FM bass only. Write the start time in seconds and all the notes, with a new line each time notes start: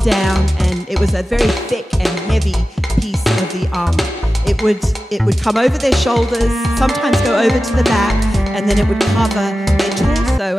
0.36 D2
0.60 D2
0.96 D2
1.33 D1
1.93 A1
2.29 D2
2.54 A1
2.90 A1
3.26 A2
3.87 E2
4.23 A1
4.47 A1
4.83 A1
5.20 A2
5.92 D2
6.41 G1
6.77 G1
7.13 G2
7.74 D2
8.10 G1
8.34 G1
8.71 G1
9.07 G2
9.67 D2
10.04 G1
10.28 C2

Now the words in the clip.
down, and it was a very thick and heavy piece of the armor. It would, it would come over their shoulders, sometimes go over to the back, and then it would cover their torso